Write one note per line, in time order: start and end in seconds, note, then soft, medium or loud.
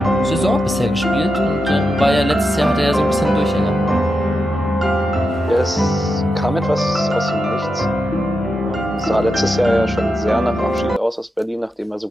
0.01 1.93 C2 medium
0.01 1.03 C6 medium
0.06 0.99 C5 medium
0.38 0.90 G3 soft
0.71 1.23 C4 soft
1.02 1.56 E4 medium
1.02 1.34 F5 medium
1.02 1.36 F6 medium
1.35 1.88 G3 soft
1.35 1.66 E5 medium
1.35 1.68 E6 medium
1.66 2.00 G2 medium
1.66 1.97 G5 medium
1.66 1.99 G6 medium
1.98 3.84 D2 medium
1.98 2.29 F5 medium
1.98 2.31 F6 medium
2.30 2.82 G3 soft
2.30 2.61 E5 medium
2.30 2.62 E6 medium
2.61 3.13 B3 medium
2.61 2.92 D5 medium
2.61 2.93 D6 medium
2.93 3.45 G4 medium
2.93 3.23 C5 medium
2.93 3.25 C6 medium
3.25 3.77 G3 medium
3.25 3.85 B4 medium
3.25 3.88 B5 medium
3.58 3.89 D3 medium
3.88 5.11 E2 medium
3.88 4.78 C5 medium
3.88 4.81 C6 medium
4.21 4.70 G3 medium
4.53 5.02 C4 soft
4.81 5.14 G4 medium
4.81 5.12 F5 medium
4.81 5.13 F6 medium
5.13 5.78 F2 medium
5.13 5.75 E5 medium
5.13 5.79 E6 medium
5.48 5.76 C4 soft
5.48 5.76 A4 soft
5.76 7.72 G2 medium
5.76 7.73 D3 soft
5.76 7.73 G3 soft
5.76 7.74 G4 soft
5.76 6.60 B5 medium
5.80 6.57 B4 medium
6.62 6.78 C5 medium
6.62 6.78 C6 medium
6.78 6.94 D5 medium
6.78 6.94 D6 medium
6.95 7.11 E5 medium
6.95 7.12 E6 medium
7.11 7.27 F5 medium
7.11 7.28 F6 medium
7.28 7.44 E5 medium
7.28 7.45 E6 medium
7.44 7.61 D5 soft
7.44 7.61 D6 medium
7.62 7.78 B4 soft
7.62 7.78 B5 medium
7.79 9.66 C2 medium
7.79 8.72 C5 soft
7.79 8.76 C6 medium
8.12 8.63 E3 soft
8.44 8.95 G3 soft
8.74 9.25 G4 soft
8.74 9.04 F5 medium
8.74 9.06 F6 medium
9.04 9.56 E3 soft
9.04 9.34 E5 soft
9.04 9.36 E6 medium
9.34 9.68 G2 soft
9.34 9.65 G5 medium
9.34 9.67 G6 medium
9.65 10.96 D2 soft
9.65 9.97 F5 soft
9.65 9.98 F6 medium
9.97 10.50 G3 soft
9.97 10.28 E5 medium
9.97 10.30 E6 medium
10.28 10.80 B3 soft
10.28 10.59 D5 medium
10.28 10.61 D6 medium
10.58 10.96 G4 medium
10.58 10.90 C5 medium
10.58 10.91 C6 medium
10.89 10.96 G3 soft
10.89 10.96 B4 medium
10.89 10.96 B5 medium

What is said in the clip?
Saison bisher gespielt und ähm, war ja letztes Jahr hatte er ja so ein bisschen Durchhänger. Ja, es kam etwas aus dem Nichts. Ähm, sah letztes Jahr ja schon sehr nach Abschied aus aus Berlin, nachdem er so